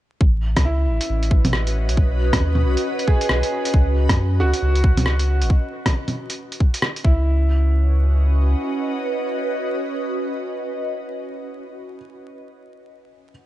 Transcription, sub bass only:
0.21 0.55 A1 medium
0.57 0.88 C#2 loud
0.87 0.99 A1 medium
1.09 1.90 A1 medium
1.89 2.31 B1 loud
2.33 2.65 D#2 loud
2.64 2.76 B1 medium
3.30 3.42 B1 medium
3.74 4.08 C#2 medium
4.10 4.42 F#2 loud
4.40 4.53 C#2 medium
4.62 5.43 C#2 medium
5.42 5.50 G#1 loud
7.04 8.55 C#2 loud

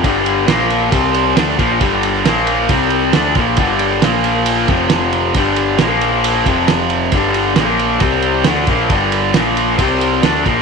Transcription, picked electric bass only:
0.04 0.45 G1 medium
0.48 0.89 A#1 medium
0.92 1.34 C2 medium
1.37 1.58 D2 medium
1.59 1.80 A#1 medium
1.81 2.22 G1 medium
2.26 2.67 A#1 medium
2.69 3.11 C2 medium
3.15 3.35 D2 medium
3.36 3.57 A#1 medium
3.58 3.99 G1 medium
4.02 4.65 A#1 medium
4.69 5.31 F1 medium
5.35 5.76 G1 medium
5.79 6.42 A#1 medium
6.46 7.09 F1 medium
7.12 7.54 G1 medium
7.57 7.98 A#1 medium
8.01 8.42 C2 medium
8.45 8.66 D2 medium
8.68 8.89 A#1 medium
8.90 9.31 G1 medium
9.34 9.75 A#1 medium
9.78 10.20 C2 medium
10.24 10.44 D2 medium
10.46 10.61 A#1 medium

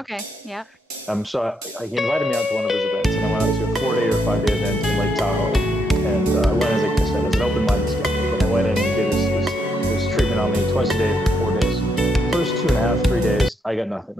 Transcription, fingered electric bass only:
3.05 3.30 A1 medium
3.40 3.79 A1 medium
4.11 4.37 A1 medium
4.47 4.73 A1 medium
4.83 5.09 A1 medium
5.19 5.44 A1 medium
5.55 5.80 A1 medium
5.90 6.16 D2 medium
6.26 6.64 D2 loud
6.97 7.23 D2 medium
7.33 7.59 D2 medium
7.69 7.94 D2 medium
8.04 8.30 D2 medium
8.40 8.92 F#1 medium
9.12 9.50 F#1 medium
9.83 10.09 F#1 loud
10.19 10.45 F#1 medium
10.55 10.80 F#1 medium
10.90 11.16 F#1 medium
11.26 11.52 F#1 medium
11.62 11.87 B1 medium
11.97 12.36 B1 medium
12.69 12.94 B1 medium
13.05 13.30 B1 medium
13.40 13.48 B1 medium

